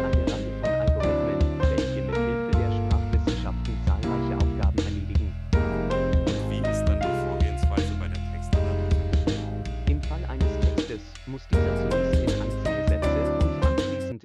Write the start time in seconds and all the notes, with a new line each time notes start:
Already playing: F1 G3 G#3 C4 D#4 C5
0.13 kick, ride
0.27 G#1, snare, hi-hat pedal, ride
0.63 C2 D#4 D#5, ride
0.88 kick
1.00 D2 F#3 C4 D4 E4 D5, ride
1.41 kick, ride
1.60 C4 C5, kick, snare
1.78 C2, snare, hi-hat pedal, ride
2.08 A4
2.13 A#3 A#4, ride
2.39 muted upright bass stroke
2.53 G1 A#3 F4 A4, kick, ride
2.91 kick, ride
3.13 kick
3.27 A#1, snare, hi-hat pedal, ride
3.65 ride
3.87 kick, ride
4.03 C2 G3 A#3 E4, ride
4.40 kick, ride
4.63 kick
4.78 E1, snare, hi-hat pedal, ride
5.15 kick, ride
5.53 F1 G3 G#3 A#3 D#4 A#4, kick, ride
5.90 C4 C5, ride
6.13 kick
6.27 G#1, snare, hi-hat pedal, ride
6.64 D#4 D#5, ride
6.87 kick
7.01 C2 G3 G#3 D#4 F4 F5, ride
7.40 kick, ride
7.63 kick
7.77 E1, snare, hi-hat pedal, ride
8.15 ride
8.53 F1 G3 G#3 D#4, kick, ride
8.91 kick, ride
9.12 kick, snare
9.27 G#1, snare, hi-hat pedal, ride
9.65 A#1, ride
9.87 kick
10.03 C2, ride
10.40 G3 G#3 D#4, kick, ride
10.62 kick, snare, ride
10.78 E1, snare, hi-hat pedal, ride
11.15 ride
11.53 F1 G3 G#3 A#3 D#4 A#4, kick, ride, shaker
11.76 shaker
11.91 C4 C5, ride, shaker
12.12 kick, snare, shaker
12.27 G#1, snare, hi-hat pedal, ride, shaker
12.50 shaker
12.65 C2 D#4 D#5, ride, low conga, shaker
12.88 kick, high conga, shaker
13.02 D2 F#3 C4 D4 E4 D5, ride, shaker
13.25 shaker
13.40 kick, ride, low conga, shaker
13.62 C4 C5, kick, snare, ride, high conga, shaker
13.78 F#2, snare, hi-hat pedal, ride, shaker
14.00 shaker